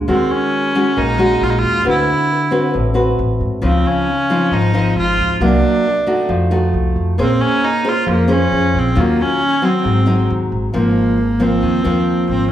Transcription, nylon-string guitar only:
0.08 D#3 G#3 C#4 F#4
0.75 G#3 C#4 F#4
0.97 A#2
1.18 G#3 C#4 F#4
1.84 D3 C4 F#4 B4
2.51 C4 F#4 B4
2.74 A2
2.94 C4 F#4 B4
3.62 C#3 F3 C4 D#4
4.30 F3 C4 D#4
4.52 G#2
4.74 F3 C4 D#4
5.41 C3 F#3 A#3
6.06 A3 D#4 F#4
6.29 F3
6.51 A3 D#4 F#4
7.18 A#3 C#4 G#4 C5
7.84 C#4 G#4 C5
8.06 F3
8.28 C#4 G#4 C5
8.95 D#3 F#3 C#4 F4
9.62 F#3 C4 D#4
9.84 G#2
10.06 F#3 C4 D#4
10.73 G#2 F3 A#3 C4
11.40 F3 A#3 C4
11.62 D#3
11.84 F3 A#3 C4

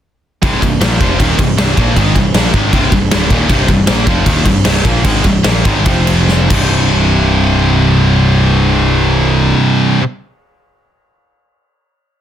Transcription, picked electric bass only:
0.43 C1
0.62 C1
0.81 A#1
1.01 F1
1.20 D#1
1.39 C1
1.58 C1
1.77 A#1
1.97 G#1
2.15 C1
2.34 A#1
2.54 G#1
2.73 C1
2.92 C1
3.12 D1
3.31 D#1
3.50 C1
3.69 C1
3.89 A#1
4.07 F1
4.26 D#1
4.46 C1
4.65 C1
4.85 A#1
5.05 G#1
5.25 C1
5.44 A#1
5.65 G#1
5.86 F1
6.51 C1

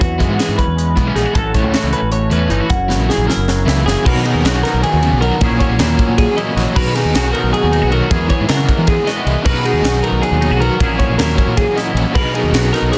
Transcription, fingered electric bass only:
0.01 E2
0.29 G#2
0.48 G#2
0.67 E2
0.97 B1
1.15 A#1
1.35 A1
1.64 C#2
1.83 C#2
2.02 A1
2.31 E2
2.50 G1
2.70 F#1
2.99 A#1
3.18 A#1
3.37 F#1
3.66 C#2
3.85 F#1
4.06 B1
4.15 B2
4.34 D#2
4.45 B1
4.74 B1
4.93 D#2
5.12 B1
5.41 A#1
5.51 A#1
5.70 A#1
5.79 D#2
6.08 A#2
6.56 A#1
6.76 B1
6.85 B2
7.05 D#2
7.14 B1
7.43 B1
7.63 D#2
7.83 B1
8.11 E2
8.20 E2
8.40 G#2
8.49 C#3
8.78 E3
9.26 C2
9.45 B1
9.54 B2
9.73 D#2
9.83 B1
10.12 B1
10.31 D#2
10.51 B1
10.80 A#1
10.88 A#1
11.09 A#1
11.18 D#2
11.47 A#2
11.95 A#1
12.15 B1
12.23 B2
12.43 D#2
12.52 B1
12.82 B1

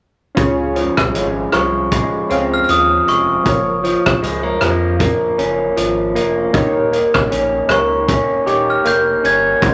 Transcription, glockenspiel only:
1.54 C#6
2.54 F6
2.64 F6
2.70 D#6
3.09 C#6
7.72 C#6
8.70 F6
8.87 G6
9.26 G#6

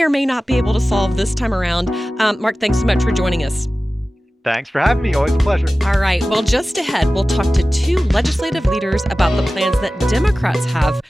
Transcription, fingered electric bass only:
0.51 B1
0.65 B1
0.93 G#1
2.69 B1
2.82 B1
3.09 G#1
4.86 B1
5.01 B1
5.28 C#2
7.02 B1
7.17 B1
7.44 C#2
9.19 B1
10.00 B1
10.41 B2

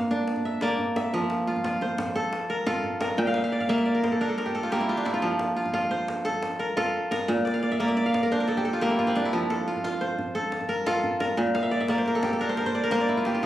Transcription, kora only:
Already playing: A#2 A#3 A#4 F5
0.11 D4
0.45 E5
0.62 A#3 D5
0.96 E5
1.14 F3
1.47 F4
1.64 F4
1.82 C5
2.15 A4
2.50 A#4
2.67 F4 A4
3.01 A#4
3.18 A#2 G5
3.27 F5
3.36 E5
3.44 F5
3.52 D5
3.60 F5
3.69 A#3 E5
3.78 F5
3.86 D5
3.95 A#4
4.04 C5
4.12 A4
4.21 D4 A#4
4.29 A4
4.38 A#4
4.46 G4
4.55 A4
4.63 F4
4.72 A#3 G4
4.81 E4
4.89 F4
4.97 D4
5.05 E4
5.14 F4
5.22 F3
5.56 F4
5.74 F4
5.91 C5
6.25 A4
6.59 A#4
6.77 F4 A4
7.11 A#4
7.28 A#2
7.45 D5
7.54 F5
7.63 D5
7.71 E5
7.80 A#3 D5
7.88 E5
7.97 D5
8.06 F5
8.14 D5
8.23 A#4
8.32 D4 C5
8.40 A#4
8.48 A4
8.57 G4
8.65 A4
8.73 F4
8.82 A#3 G4
8.90 E4
8.99 F4
9.07 C4
9.16 D4
9.25 E4
9.33 F3
9.50 A4
9.68 F4
9.84 F4
10.01 C5
10.35 A4
10.69 A#4
10.87 F4 A4
11.20 A#4
11.37 A#2
11.55 F5
11.63 E5
11.71 D5
11.80 E5
11.89 A#3 D5
11.98 C5
12.07 A#4
12.15 A4
12.24 G4
12.33 A4
12.41 D4 A#4
12.49 C5
12.57 A#4
12.66 C5
12.75 D5
12.84 A#4
12.92 A#3 C5
13.00 D5
13.09 E4
13.17 F4
13.26 G4
13.34 F4

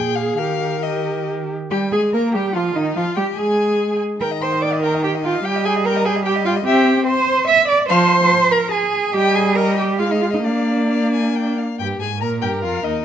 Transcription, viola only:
Already playing: G#4
0.39 G4
0.83 G4
1.71 G3
1.92 G#3
2.13 A#3
2.35 G3
2.55 F3
2.75 D#3
2.96 F3
3.17 G3
3.38 G#3
4.21 D#3
5.45 G3
6.66 C4
7.89 F3
9.14 G3
9.99 G#3
10.44 A#3
12.22 A#4

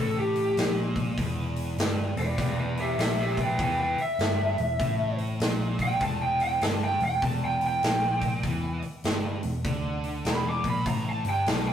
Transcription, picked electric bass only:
Already playing: A1
0.57 A#1
1.17 E1
1.78 G1
2.17 E1
2.38 E1
2.98 A#1
3.59 E2
3.97 muted picked electric bass stroke
4.19 G1
4.58 E1
4.80 A1
5.40 A#1
6.01 E1
6.62 G1
7.00 E1
7.23 E1
7.83 A#1
8.44 E2
8.83 muted picked electric bass stroke
9.04 G1
9.43 E1
9.65 D2
10.25 E1
10.64 A#1
10.86 A1
11.25 G1
11.47 B1

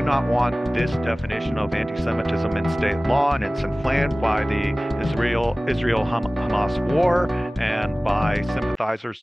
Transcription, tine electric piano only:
0.12 B2 B3 D4 F#4 D5
0.52 B2 B3 D4 F#4 D5
0.92 E3 B3 E4 G4 E5
1.32 E3 B3 E4 G4 E5
1.72 E3 B3 E4 G4 E5
2.12 E3 B3 E4 G4 E5
2.25 E3 B3 E4 G4 E5
2.64 E3 B3 E4 G4 E5
3.04 C#3 C#4 E4 G4 E5
3.44 C#3 C#4 E4 G4 E5
3.84 C#3 C#4 E4 G4 E5
4.24 C#3 C#4 E4 G4 E5
4.37 C#3 C#4 E4 G4 E5
4.77 C#3 C#4 E4 G4 E5
5.17 B2 B3 D4 F#4 D5
5.57 B2 B3 D4 F#4 D5
5.96 B2 B3 D4 F#4 D5
6.36 B2 B3 D4 F#4 D5
6.50 B2 B3 D4 F#4 D5
6.89 B2 B3 D4 F#4 D5
7.29 B2 B3 D4 F#4 D5
7.69 B2 B3 D4 F#4 D5
8.09 B2 B3 D4 F#4 D5
8.49 B2 B3 D4 F#4 D5
8.62 B2 B3 D4 F#4 D5

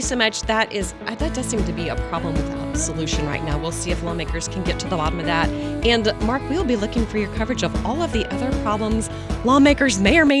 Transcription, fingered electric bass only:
1.20 A1
1.39 A1
1.59 A1
1.78 A1
2.17 A1
2.36 A1
2.55 A1
2.74 A1
2.94 A1
3.13 A1
3.32 A1
3.71 A1
3.90 A1
4.09 G#1
4.47 G#1
4.67 G#1
4.86 G#1
5.24 G#1
5.44 G#1
5.62 G#1
5.82 G#1
6.01 G#1
6.21 G#1
6.40 G#1
6.78 G#1
6.98 G#1
7.17 F#1
7.55 F#1
7.76 F#1
7.93 F#1
8.32 F#1
8.53 F#1
8.72 F#1
8.91 F#1
9.10 F#1
9.30 F#1
9.49 F#1
9.88 F#1
10.07 F#1

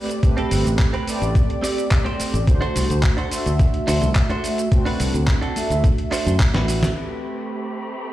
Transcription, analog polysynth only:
Already playing: A3 C4 G4 D5
0.22 A3 C4 G4 B4
1.07 A3 C4 G4 D5
2.47 A3 D4 F#4 C5
3.30 A3 D4 F#4 E5
4.71 A3 C4 D4 F#4
5.55 A3 D4 F#4 E5
6.95 A3 C4 B4

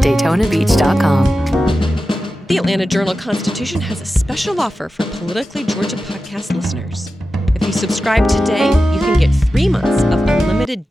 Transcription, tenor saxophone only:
0.03 C#4
0.29 F3
0.44 G#3
0.70 C4
0.85 C#4
8.60 C#4
8.75 D#4
9.01 F4
10.27 D4
10.41 D#4

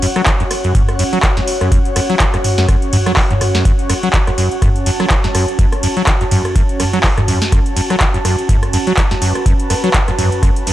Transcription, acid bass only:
0.02 F#2
0.16 F#3
0.27 E3
0.40 F#2
0.64 F#2
0.75 F#2
0.99 F#2
1.13 F#3
1.23 E3
1.37 F#2
1.61 F#2
1.96 F#2
2.10 F#3
2.20 E3
2.34 F#2
2.58 F#2
2.93 F#2
3.06 F#3
3.17 E3
3.31 F#2
3.55 F#2
3.89 F#2
4.03 F#3
4.14 E3
4.27 F#2
4.38 F#2
4.62 F#2
4.86 F#2
5.00 F#3
5.10 E3
5.24 F#2
5.35 F#2
5.59 F#2
5.83 F#2
5.97 F#3
6.07 E3
6.21 F#2
6.31 F#2
6.56 F#2
6.80 F#2
6.93 F#3
7.04 E3
7.18 F#2
7.28 F#2
7.52 F#2
7.77 F#2
7.90 F#3
8.01 E3
8.14 F#2
8.25 F#2
8.49 F#2
8.73 F#2
8.87 F#3
8.97 E3
9.11 F#2
9.22 F#2
9.46 F#2
9.70 F#2
9.84 F#3
9.94 E3
10.08 F#2
10.18 F#2
10.43 F#2
10.67 F#2

